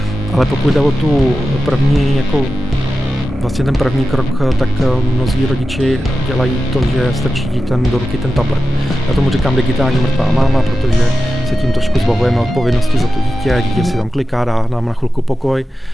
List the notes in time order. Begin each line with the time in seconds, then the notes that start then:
Already playing: G#1 G#2 C3 G3 D4
0.42 C1 C2, kick
0.68 snare, crash
1.19 C#1 C#2, kick
1.70 crash
1.96 G1 G2, kick
2.71 C1 C2 F3, kick, crash
3.25 C1 C2
3.75 G1 G2, kick, crash
4.25 muted distorted electric guitar stroke, muted picked electric bass stroke
4.51 G#1 G#2, kick
4.77 snare, crash
5.27 G1 G2, kick
5.53 C1 C2
5.80 crash
6.05 C1 C2, kick
6.83 C#1 C#2, kick, crash
7.33 C1 C2
7.85 G#1 G#2, kick, crash
8.36 C#1 C#2, kick
8.88 C1 C2, snare, crash
9.13 F#1 F#2, kick
9.39 C1 C2, kick
9.90 C#1 C#2 C5, snare
10.16 D#1 D#2
10.41 G#1 G#2, mid tom
10.67 floor tom
10.91 C1 C2 G3 D#5, kick, crash
11.45 C1 C2
11.94 G1 G2 F5, kick, crash
12.47 muted distorted electric guitar stroke, muted picked electric bass stroke
12.69 G#1 G#2 D#5, kick
12.96 G5, crash
13.00 snare
13.46 G1 G2 G5, kick
13.74 C1 C2
14.01 crash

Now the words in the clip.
Ale pokud jde o tu první jako vlastně ten první krok, eh, tak eh, mnozí rodiči dělají to, že stačí dětem do ruky ten tablet. Já tomu říkám digitální mrtvá máma, protože se tím trošku zbavujeme odpovědnosti za to dítě, dítě mm-hmm. si tam kliká, dá nám na chvilku pokoj.